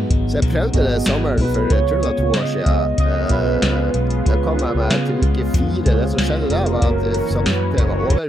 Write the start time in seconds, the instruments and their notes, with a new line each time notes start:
Already playing: clean electric guitar G#2 F#3 B3, tine electric piano B3 F#4 G#4 D#5 F#5
0.10 fingered electric bass G#1, clean electric guitar F#3 B3 D#4, kick, closed hi-hat
0.42 fingered electric bass B1, clean electric guitar G#2 F#3 B3 D#4, kick, closed hi-hat
0.74 fingered electric bass G#1, clean electric guitar F#3 B3 D#4, tine electric piano B3 F#4 G#4 D#5, kick, closed hi-hat
1.06 fingered electric bass G#1, clean electric guitar G#2 F#3 B3 D#4, snare, closed hi-hat
1.38 fingered electric bass B1, clean electric guitar F#3 B3 D#4, soft synth lead B4, kick, open hi-hat
1.54 closed hi-hat
1.69 fingered electric bass C#2, analog synth pad C#3 G#3 B3 F4, clean electric guitar C#3 G#3 B3 F4, tine electric piano B3 F4 G#4 C#5, soft synth lead C#5, kick, closed hi-hat
2.02 clean electric guitar G#3 B3 F4, closed hi-hat
2.18 fingered electric bass C#2
2.34 clean electric guitar C#3 G#3 B3 F4, fingered electric bass C#3, soft synth lead D#5, snare, closed hi-hat
2.66 fingered electric bass C#2, clean electric guitar G#3 B3 F4, kick, closed hi-hat
2.98 fingered electric bass C#2, clean electric guitar C#3 G#3 B3 F4, soft synth lead D#5, kick, closed hi-hat
3.29 fingered electric bass B1, clean electric guitar G#3 B3 F4, tine electric piano B3 F4 G#4 C#5, soft synth lead B4, kick, closed hi-hat
3.62 fingered electric bass C#2, clean electric guitar C#3 G#3 B3 F4, snare, closed hi-hat
3.93 fingered electric bass B1, clean electric guitar G#3 B3 F4, closed hi-hat
4.10 closed hi-hat
4.25 fingered electric bass C#2, clean electric guitar C#3 G#3 B3 F4, tine electric piano B3 F4 G#4 C#5, soft synth lead B4, kick, closed hi-hat
4.58 clean electric guitar G#3 B3 F4, closed hi-hat
4.75 fingered electric bass C#2
4.90 clean electric guitar C#3 G#3 B3 F4, fingered electric bass C#3, snare, closed hi-hat
5.22 fingered electric bass C#2, clean electric guitar G#3 B3 F4, kick, closed hi-hat
5.54 fingered electric bass F2, clean electric guitar C#3 G#3 B3 F4, kick, closed hi-hat
5.85 fingered electric bass C#2, clean electric guitar G#3 B3 F4, tine electric piano B3 F4 G#4 C5, kick, closed hi-hat
5.94 tine electric piano C#5
6.18 fingered electric bass C#2, clean electric guitar C#3 G#3 B3 F4, snare, closed hi-hat
6.50 fingered electric bass F1, clean electric guitar G#3 B3 F4, soft synth lead A#4, closed hi-hat
6.66 closed hi-hat
6.81 fingered electric bass F#1, analog synth pad E3 F#3 C#4 F#4, clean electric guitar F#3 C#4 E4 A#4, tine electric piano A#3 E4 F#4 C#5, kick, closed hi-hat
7.14 clean electric guitar C#4 E4 A#4, closed hi-hat
7.30 fingered electric bass F#1
7.46 fingered electric bass F#2, clean electric guitar F#3 C#4 E4, soft synth lead B4, snare, closed hi-hat
7.78 fingered electric bass F#1, clean electric guitar C#4 E4 A#4, soft synth lead C#5, kick, closed hi-hat
8.10 fingered electric bass F#1, clean electric guitar F#3 C#4 E4 A#4, soft synth lead C#5, kick, closed hi-hat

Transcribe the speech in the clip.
Så jeg prøvde det sommeren for jeg tror det var to år siden. Uh, da kom jeg meg til uke fire. Det som skjedde da, var at eh, sommerferien var over.